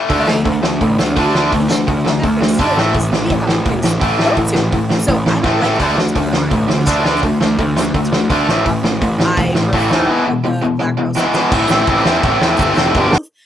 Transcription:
0.09 D2 D3 A3 D4, kick, open hi-hat
0.27 D2 D3 A3, snare
0.45 D2 D3 A3, kick, open hi-hat
0.62 D2 D3 A3, snare
0.81 A1 D3 A3, kick, open hi-hat
0.99 D2 D3 A3, snare
1.16 D2 D3 A3 D4, kick, open hi-hat
1.34 D2 D3 A3 D4, snare
1.52 D2 D3 A3, kick, open hi-hat
1.69 D2 D3 A3, snare
1.87 D2 D3 A3, kick, open hi-hat
2.05 D3 A3, snare
2.22 D2 D3 A3, kick, open hi-hat
2.41 D2 D3 A3, snare
2.58 G1 D3 A3 D4, kick, open hi-hat
2.76 A1 A2 E3 A3, snare
2.93 A1 A2 E3, kick, open hi-hat
3.12 A1 A2 E3, snare
3.29 A1 A2 E3, kick, open hi-hat
3.47 A1 A2 E3, snare
3.65 E1 A2 E3, kick, open hi-hat
3.83 A1 A2 E3, snare
4.00 A1 A2 E3 A3, kick, open hi-hat
4.18 A1 A2 E3 A3, snare
4.37 A1 A2 E3, kick, open hi-hat
4.54 A1 A2 E3, snare
4.72 A1 A2 E3, kick, open hi-hat
4.89 A2 E3, snare
5.08 A1 A2 E3, kick, open hi-hat
5.26 A1 A2 E3, snare
5.43 A1 A2 E3 A3, kick, snare
5.61 A1 A2 E3 A3, snare
5.79 D2 D3 A3 D4, kick, open hi-hat, splash
5.97 D2 D3 A3, snare
6.15 D2 D3 A3, kick, open hi-hat
6.33 D2 D3 A3, snare
6.50 A1 D3 A3, kick, open hi-hat
6.68 D2 D3 A3, snare
6.86 D2 D3 A3 D4, kick, open hi-hat
7.04 D2 D3 A3 D4, snare
7.22 D2 D3 A3, kick, open hi-hat
7.40 D2 D3 A3, snare
7.58 D2 D3 A3, kick, open hi-hat
7.76 D3 A3, snare
7.94 D2 D3 A3, kick, open hi-hat
8.12 D2 D3 A3, snare
8.30 D2 D3 A3 D4, kick, open hi-hat
8.47 A1 A2 E3 A3, snare
8.66 A1 A2 E3, kick, open hi-hat
8.83 A1 A2 E3, snare
9.01 A1 A2 E3, kick, open hi-hat
9.19 A1 A2 E3, snare
9.37 E1 A2 E3, kick, open hi-hat
9.55 A1 A2 E3, snare
9.72 A1 A2 E3 A3, kick, open hi-hat
9.90 D#2 A2 E3 A3, snare
10.08 E2 B2 E3 G#3 B3
10.26 E2 B2 E3 G#3
10.44 E2 B2 E3 G#3
10.62 E2 B2 E3 G#3
10.79 E2 B2 E3 G#3
10.97 E2 B2 E3 G#3
11.15 E2 B2 E3 G#3 B3, snare
11.33 E2 B2 E3 G#3 B3, snare
11.51 A1 A2 E3 A3 C4 E4, kick, crash
11.69 A1 A2 E3 A3 C4 E4, snare
11.87 A1 A2 E3 A3 C4 E4, kick, crash
12.05 E2 A2 E3 A3 C4 E4, snare
12.23 A1 A2 E3 A3 C4 E4, kick, crash
12.40 E2 A2 E3 A3 C4 E4, snare
12.59 G1 A2 E3 A3 C4 E4, kick, crash
12.77 F1 A2 E3 A3 C4 E4, snare
12.95 G1 G2 D3 G3 B3 D4, kick, crash
13.12 G1 G2 D3 G3 B3 D4, snare

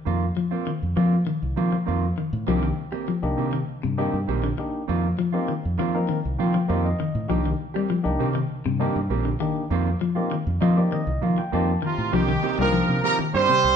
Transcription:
0.05 F2 D#3 A#3 F4, muted clean electric guitar stroke
0.37 F3
0.51 A#3 C4 F4
0.67 D#3
0.83 F2
0.96 F3 A#3 C4 F4
1.27 D#3
1.43 C2
1.56 D#3 F3 A#3 C4 F4
1.72 F3
1.86 F2 D#3 A#3 C4 F4
2.18 D#3
2.33 A2
2.47 C2 D#3 F3 A#3 C4 D4 D#4 G4
2.63 D#3
2.92 A#3 C4 G4, muted clean electric guitar stroke
3.08 F3
3.22 C2 A#3 D4 D#4 G4
3.37 C3 D#3 A#3 C4 G4
3.53 D#3
3.83 G2 C3
3.98 D#3 A#3 C4 D4 D#4 G4, muted clean electric guitar stroke
4.13 G2
4.28 A#1 D#3 A#3 C4 G4
4.44 D3
4.58 A#3 D4 D#4 G4, muted clean electric guitar stroke
4.88 F2 D#3 A#3 C4 F4
5.19 F3
5.33 A#3 C4 D#4 F4 G4
5.48 D#3
5.65 F2
5.78 D#3 F3 A#3 C4 F4
5.94 A#3 C4 D#4 A#4
6.09 D#3
6.25 C2
6.39 D#3 F3 A#3 C4 F4 G5
6.54 F3
6.68 F2 D#3 A#3 C4 D#4 F4 G4 F5
6.85 D#5
7.00 D#3
7.15 A2
7.28 C2 D#3 F3 A#3 D4 D#4 G4, muted clean electric guitar stroke
7.46 D#3
7.74 G3 A#3 C4 G4
7.90 F3
8.03 C2 A#3 D4 D#4 G4
8.19 C3 D#3 A#3 C4 G4
8.35 D#3
8.65 G2 C3
8.79 D#3 A#3 C4 D4 D#4 G4
8.96 G2
9.10 A#1 D#3 A#3 C4 G4
9.25 D3
9.40 D#3 A#3 D4 D#4 G4
9.70 F2 D#3 A#3 C4 F4
10.01 F3
10.15 A#3 C4 D#4 F4 G4
10.31 D#3
10.47 F2
10.60 D#3 F3 A#3 C4 F4 D#5
10.77 A#3 C4 D#4 G4 D5
10.92 D#3 D#5
11.07 C2
11.22 D#3 F3 A#3 F4 F5, muted clean electric guitar stroke
11.38 G5, muted clean electric guitar stroke
11.52 F2 D#3 A#3 C4 D#4 F4 G4 A5
11.82 C3 D#3 F4 A#5
11.98 A2
12.12 C2 D#3 F3 A#3 C4 D4 D#4 G4
12.29 D#3
12.43 D#3 A#3 C4 G4
12.58 C2 F3 G3 A#3 D4 D#4 G4 A#4
12.73 F3
12.89 C3
13.03 D#3 F3 A#3 C4 G4 A#4
13.19 D#3, muted fingered electric bass stroke
13.34 G2 D#3 G3 A#3 C4 G4 C5
13.49 C3
13.64 C2

